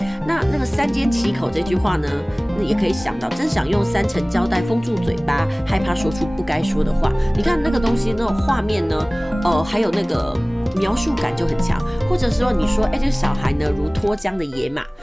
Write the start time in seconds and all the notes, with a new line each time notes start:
Already playing: G#3 C4 D#4 C5 G5 G#5
0.00 G3
0.21 D#3
0.42 C2 C3 G3 D#4 G4 C5 G5 A#5, kick, closed hi-hat, crash
0.63 D#2
0.73 A#1 G#3 G#4, kick, closed hi-hat
0.78 closed hi-hat
0.83 G3 A#3 A#4, closed hi-hat
0.89 closed hi-hat
1.04 A#3
1.15 closed hi-hat
1.24 C3 G3 C4 G4, finger snap, snare, closed hi-hat
1.46 G3 G4
1.51 A#1
1.56 closed hi-hat
1.66 G3, closed hi-hat
1.76 C2, kick
1.87 D#3, closed hi-hat
2.07 F2 G#3 G#4 F5 G#5, closed hi-hat
2.28 F1
2.38 F1 A#3 A#4, kick, closed hi-hat
2.49 F3 C4 C5
2.70 G#3
2.80 closed hi-hat
2.90 F2 C4, closed hi-hat
3.00 F1
3.11 A#3 A#4
3.21 closed hi-hat
3.31 F3 C4 C5, finger snap, snare
3.42 closed hi-hat
3.47 closed hi-hat
3.52 F1 D#3, kick, closed hi-hat
3.57 closed hi-hat
3.73 A#1 A#2 A#3 D4 A#4 A#5, kick, closed hi-hat
4.04 A#1 C4 C5, kick, closed hi-hat
4.09 closed hi-hat
4.14 F3 D4 D5, closed hi-hat
4.19 closed hi-hat
4.34 A#3
4.46 closed hi-hat
4.55 A#2 A#3 D4 A#4, finger snap, snare, closed hi-hat
4.76 A#3 A#4
4.87 closed hi-hat
4.97 F3, closed hi-hat
5.07 A#1, kick
5.18 D3, closed hi-hat
5.38 G#2 C4 D#4 C5 G5 G#5, closed hi-hat
5.59 G#1
5.69 G#1 D4 D5, kick, closed hi-hat
5.79 G3 C4 C5
6.00 G#3
6.11 closed hi-hat
6.21 C4, closed hi-hat
6.52 C3, closed hi-hat
6.62 G3
6.83 D#3
7.04 C2 C3 G3 G4 G5 A#5, kick, closed hi-hat
7.25 D#2
7.35 A#1 G#3 G#4, kick, closed hi-hat
7.40 closed hi-hat
7.45 G3 A#3 A#4 G6, closed hi-hat
7.50 closed hi-hat
7.66 A#3 F6
7.77 closed hi-hat
7.86 C3 G3 C4 G4, finger snap, snare, closed hi-hat
8.08 G3 G4
8.13 A#1
8.18 closed hi-hat
8.28 G3 D#6, closed hi-hat
8.38 C2, kick
8.49 D#3 G6, closed hi-hat
8.69 F2 G#3 G#4 F5 G#5, closed hi-hat
8.90 F1
9.00 F1 A#3 A#4, kick, closed hi-hat
9.11 F3 C4 C5 G#6
9.32 G#3 F6
9.42 closed hi-hat
9.52 F2 C4, closed hi-hat
9.63 F1
9.73 A#3 A#4
9.83 closed hi-hat
9.93 F3 C4 C5, finger snap, snare
10.04 closed hi-hat
10.09 closed hi-hat
10.14 F1 D#3 D#6, kick, closed hi-hat
10.20 closed hi-hat
10.35 A#1 A#2 A#3 D4 A#4 F5 A#5, kick, closed hi-hat
10.66 A#1 C4 C5, kick, closed hi-hat
10.71 closed hi-hat
10.76 F3 D4 D5 D6, closed hi-hat
10.82 closed hi-hat
10.97 A#3 C6
11.08 closed hi-hat
11.17 A#2 A#3 D4 A#4, finger snap, snare, closed hi-hat
11.38 A#3 A#4
11.49 closed hi-hat
11.59 F3 A#5, closed hi-hat
11.70 A#1, kick
11.80 D3 D6, closed hi-hat
12.00 G#2 C4 D#4 C5 G5 G#5, closed hi-hat
12.21 G#1
12.31 G#1 D4 D5, kick, closed hi-hat
12.41 G3 C4 C5 D#6
12.62 G#3 C6
12.73 closed hi-hat
12.83 C4, closed hi-hat
13.04 C3
13.14 closed hi-hat
13.24 G3, finger snap, snare
13.35 closed hi-hat
13.45 D#2 D#3, kick, cross-stick, closed hi-hat
13.66 C2 G3 D#4 G4 C5 G5 A#5, kick, closed hi-hat
13.87 D#2
13.97 A#1 G#3 G#4, kick, closed hi-hat
14.02 closed hi-hat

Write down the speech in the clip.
那那个三缄其口这句话呢，那也可以想到，真想用三层胶带封住嘴巴，害怕说出不该说的话。你看那个东西，那种画面呢，呃，还有那个。描述感就很强，或者说你说，哎、这个小孩呢如脱缰的野马，